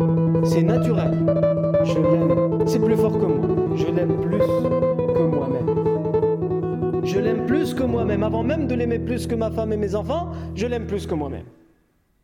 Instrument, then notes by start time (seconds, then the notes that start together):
nylon-string guitar
Already playing: E3
0.00 B4
0.08 B4
0.17 B4
0.27 E4
0.35 B4
0.43 B4
0.51 B4
0.68 E5
0.77 E5
0.84 E5
0.92 E4
0.98 E5
1.06 E5
1.12 E5
1.20 E4
1.28 D5
1.36 D5
1.43 D5
1.50 E4
1.57 D5
1.63 D5
1.74 D5
1.79 E3
1.89 C5
1.96 C5
2.04 C5
2.13 E4
2.21 C5
2.30 C5
2.37 C5
2.52 A4
2.60 A4
2.66 A4
2.73 A3
2.82 A4
2.90 A4
2.98 A4
3.07 A3
3.14 A4
3.21 A4
3.29 A4
3.36 A3
3.43 F#4
3.49 F#4
3.57 F#4
3.66 E3
3.71 G4
3.80 G4
3.88 G4
3.96 E4
4.02 G4
4.09 G4
4.18 G4
4.33 C5
4.40 C5
4.49 C5
4.58 B3
4.64 C5
4.71 C5
4.82 C5
4.90 B3
4.99 B4
5.08 B4
5.16 B4
5.24 B3
5.32 B4
5.41 B4
5.51 B4
5.60 E3
5.67 A4
5.76 A4
5.86 A4
5.95 D#4
6.05 A4
6.14 A4
6.22 A4
6.42 F#4
6.50 F#4
6.63 F#4
6.72 B3
6.82 F#4
6.93 F#4
7.03 F#4
7.16 B3
7.26 F#4
7.38 F#4
7.51 F#4
7.64 B3
7.76 E2 F#4
7.88 B2 F#4
7.95 G3
8.01 B3 F#4
8.11 E4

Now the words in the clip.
c'est naturel. Je l'aime. C'est plus fort que moi. Je l'aime plus que moi-même. Je l'aime plus que moi-même. Avant même de l'aimer plus que ma femme et mes enfants, je l'aime plus que moi-même.